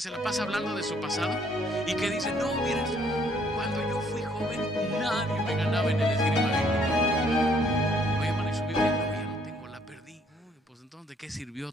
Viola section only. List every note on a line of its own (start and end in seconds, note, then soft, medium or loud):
0.10 0.43 B3 soft
0.10 0.43 B4 soft
0.46 0.63 C#4 soft
0.46 1.15 G#4 soft
0.63 1.51 D#4 soft
1.17 2.23 F#4 soft
1.52 1.86 D#4 soft
1.87 2.22 D#4 soft
2.22 2.58 C#4 medium
2.22 2.57 E4 soft
2.58 2.94 B3 soft
2.58 2.93 G#4 soft
2.94 3.30 A#3 soft
2.94 3.10 A#4 medium
3.12 3.30 A#4 medium
3.30 4.19 G#3 soft
3.30 4.21 B4 soft
4.39 4.47 G#3 soft
4.39 4.47 D#4 soft
4.57 4.64 G#3 soft
4.57 4.64 D#4 soft
4.75 4.83 G#3 soft
4.75 4.82 D#4 soft
4.94 5.01 G#3 soft
4.94 5.01 D#4 soft
5.12 5.19 G#3 soft
5.12 5.19 D#4 soft
5.30 5.37 G#3 soft
5.30 5.37 D#4 soft
5.48 5.55 A#3 medium
5.48 5.55 D#4 medium
5.65 5.72 A#3 soft
5.65 5.72 D#4 soft
5.83 5.90 A#3 medium
5.83 5.90 D#4 soft
6.01 6.08 A#3 medium
6.01 6.08 D#4 medium
6.18 6.25 A#3 medium
6.18 6.25 D#4 medium
6.36 6.43 A#3 medium
6.36 6.43 D#4 medium
6.53 6.86 C#4 medium
6.53 6.86 E4 medium
6.90 7.25 B3 medium
6.90 7.23 D#4 medium
7.24 7.61 A#3 medium
7.24 7.60 D#4 medium
7.61 8.56 B3 soft
7.61 8.54 D#4 medium
8.75 8.96 B3 medium
8.75 8.96 D#4 medium